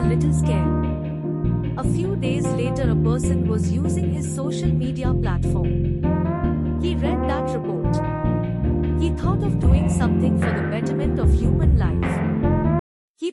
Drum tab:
CC |----------------|----------------|----------------|x---------------|
HH |xxxxxx-xxxxxxxxx|xxxxxx-xxxxxxxxx|xxxxxxxxxxxxxxxx|xxxxxxxxxxxxxxxx|
CP |----------------|----------------|----------------|----x-------x---|
BD |----------------|----------------|----------------|o-------o-o-----|